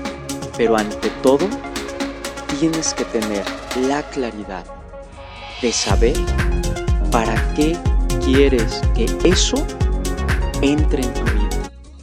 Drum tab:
CC |----------------|----------------|----------------|x---------------|
HH |--o---o---o---o-|--o---o---o---o-|----------------|--o---o---o---o-|
SH |x-xxx-xxx-xxx-xx|x-xxx-xxx-xxx-xx|----------------|x-xxx-xxx-xxx-xx|
CP |----------------|----------------|----------------|----x-------x---|
SD |o-----o-o--o--o-|o-o-o-o-o-o-o-o-|----------------|----------------|
T2 |---o------------|---o---------o--|----------------|------o---------|
BD |----------------|----------------|----------------|o---o---o---o---|

CC |----------------|----------------|
HH |--o---o---o---o-|--o---o---o---o-|
SH |x-xxx-xxx-xxx-xx|x-xxx-xxx-xxx-xx|
CP |----x-x-----x---|----x-------x---|
SD |----------------|----------------|
T2 |--o---o-o-------|------o---------|
BD |o---o---o---o---|o---o---o---o---|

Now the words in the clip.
Pero ante todo, tienes que tener la claridad de saber para qué quieres que eso entre en tu vida